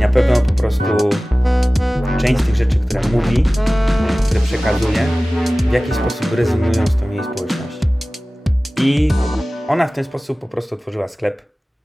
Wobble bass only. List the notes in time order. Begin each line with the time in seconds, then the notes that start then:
0.80 F#2
1.95 F#1
2.91 E1
3.99 C#2
4.31 B1
4.95 E2
5.91 B1
6.42 E2
9.10 B1